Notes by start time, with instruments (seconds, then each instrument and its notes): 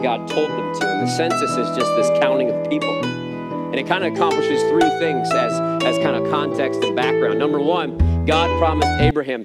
Already playing: steel-string acoustic guitar E3 G#3
0.00 steel-string acoustic guitar E2 G#4
0.30 steel-string acoustic guitar D4, mandolin B4
0.49 steel-string acoustic guitar E3 G#4
0.80 steel-string acoustic guitar D4, mandolin F#5
1.00 steel-string acoustic guitar B2
1.30 steel-string acoustic guitar G#3, mandolin E5
1.49 steel-string acoustic guitar E3 D4
1.80 steel-string acoustic guitar G#3, mandolin D5
2.00 steel-string acoustic guitar E2 G#4
2.31 steel-string acoustic guitar D4
2.49 steel-string acoustic guitar E3 G#4
2.81 steel-string acoustic guitar D4, mandolin C#5
3.00 steel-string acoustic guitar B2, mandolin B4
3.32 steel-string acoustic guitar G#3
3.50 steel-string acoustic guitar E3 D4
3.81 steel-string acoustic guitar G#3
3.99 steel-string acoustic guitar A2 E4
4.16 steel-string acoustic guitar G4
4.31 steel-string acoustic guitar E4, mandolin A4
4.51 steel-string acoustic guitar E3 G4
4.81 steel-string acoustic guitar E4, mandolin F#5
5.01 steel-string acoustic guitar E3
5.31 steel-string acoustic guitar C#4, mandolin E5
5.51 steel-string acoustic guitar E3 E4
5.80 steel-string acoustic guitar C#4, mandolin C#5
6.00 steel-string acoustic guitar A2 G4
6.31 steel-string acoustic guitar E4
6.51 steel-string acoustic guitar E3 G4
6.82 steel-string acoustic guitar E4, mandolin B4
7.01 steel-string acoustic guitar E3, mandolin A4
7.31 steel-string acoustic guitar C#4
7.49 steel-string acoustic guitar G2
7.80 steel-string acoustic guitar F#2
7.99 steel-string acoustic guitar E2 G#4, upright bass E2
8.32 steel-string acoustic guitar D4, mandolin B4
8.51 steel-string acoustic guitar E3 G#4
8.80 steel-string acoustic guitar D4, mandolin F#5
8.99 upright bass B1, steel-string acoustic guitar B2